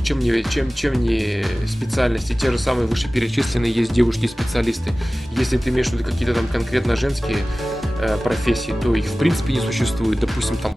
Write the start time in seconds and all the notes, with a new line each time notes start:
Already playing: D4 C#5 F#5
0.09 snare, closed hi-hat
0.21 A1, closed hi-hat, open hi-hat
0.34 cross-stick, closed hi-hat
0.45 kick, snare, clap, closed hi-hat
0.59 D2, closed hi-hat
0.70 closed hi-hat, open hi-hat
0.83 A1, closed hi-hat
0.95 C#4, kick, closed hi-hat
1.08 cross-stick, closed hi-hat
1.19 G2, snare, closed hi-hat, open hi-hat
1.32 closed hi-hat
1.38 A4
1.43 kick, snare, clap, closed hi-hat, open hi-hat
1.57 A2, closed hi-hat
1.68 G5, snare, closed hi-hat, open hi-hat
1.82 cross-stick, closed hi-hat
1.93 A1, kick, closed hi-hat
2.06 closed hi-hat
2.17 A1, kick, closed hi-hat, open hi-hat
2.30 A1, cross-stick, snare, closed hi-hat
2.42 kick, snare, clap, closed hi-hat
2.55 G2, closed hi-hat
2.67 B1 D4, closed hi-hat, open hi-hat
2.80 D2, snare, closed hi-hat
2.91 B1, kick, closed hi-hat
3.04 cross-stick, closed hi-hat
3.10 B4
3.16 A2, closed hi-hat, open hi-hat
3.29 closed hi-hat
3.40 kick, snare, clap, closed hi-hat
3.54 B2 A5, closed hi-hat
3.65 closed hi-hat, open hi-hat
3.78 cross-stick, closed hi-hat
3.89 B1, kick, closed hi-hat
4.03 snare, closed hi-hat
4.14 A2, closed hi-hat, open hi-hat
4.27 cross-stick, closed hi-hat
4.39 kick, snare, clap, closed hi-hat
4.52 B1, closed hi-hat
4.63 E4, closed hi-hat, open hi-hat
4.77 E2, closed hi-hat
4.88 kick, closed hi-hat
5.01 cross-stick, clap, closed hi-hat
5.12 D2, snare, closed hi-hat, open hi-hat
5.20 D5
5.37 kick, snare, clap, closed hi-hat, open hi-hat
5.50 E1, closed hi-hat
5.62 G5, snare, closed hi-hat, open hi-hat
5.75 cross-stick, closed hi-hat
5.86 E2, kick, closed hi-hat
5.99 closed hi-hat
6.11 E2, kick, closed hi-hat, open hi-hat
6.24 E2, cross-stick, snare, closed hi-hat
6.35 kick, snare, clap, closed hi-hat
6.49 D2, closed hi-hat
6.60 B1, closed hi-hat, open hi-hat
6.73 G2, snare, open hi-hat
6.85 D2 D4, kick, closed hi-hat
6.98 cross-stick, closed hi-hat
7.09 A1 F#5, closed hi-hat, open hi-hat
7.22 D3 D4 F#4 A4 C#5, closed hi-hat
7.30 C#5
7.34 D3 D4 F#4 A4 C#5, kick, snare, clap, closed hi-hat
7.47 D1, closed hi-hat
7.59 D3 D4 F#4 A4 C#5, closed hi-hat, open hi-hat
7.72 cross-stick, closed hi-hat
7.83 D2 D3 D4 F#4 A4 C#5, kick, closed hi-hat
7.96 snare, closed hi-hat
8.08 A1, closed hi-hat, open hi-hat
8.21 cross-stick, closed hi-hat
8.32 kick, snare, clap, closed hi-hat
8.45 D2 D3 D4 F#4 A4 C#5, closed hi-hat
8.57 closed hi-hat, open hi-hat
8.70 A1 A3 E4 G4 A4 C#5, closed hi-hat
8.81 C#4, kick, closed hi-hat
8.95 cross-stick, closed hi-hat
9.06 G2, snare, closed hi-hat, open hi-hat
9.19 A3 E4 G4 A4 C#5, closed hi-hat
9.30 A3 E4 G4 A4, kick, snare, clap, closed hi-hat, open hi-hat
9.44 A2, closed hi-hat
9.55 A3 E4 G4 A4 C#5 G5, snare, closed hi-hat, open hi-hat
9.68 cross-stick, closed hi-hat
9.79 A1 A3 E4 G4 A4 C#5, kick, closed hi-hat
9.93 closed hi-hat
10.04 A1, kick, closed hi-hat, open hi-hat
10.17 A1, cross-stick, snare, closed hi-hat
10.29 kick, snare, clap, closed hi-hat
10.42 G2 E4 G4 A4 C#5, closed hi-hat
10.53 B1 D4, closed hi-hat, open hi-hat
10.66 D2, snare, closed hi-hat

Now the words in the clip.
чем не, чем, чем не специальности? Те же самые вышеперечисленные есть девушки-специалисты. Если ты имеешь в виду какие-то там конкретно женские э, профессии, то их в принципе не существует. Допустим, там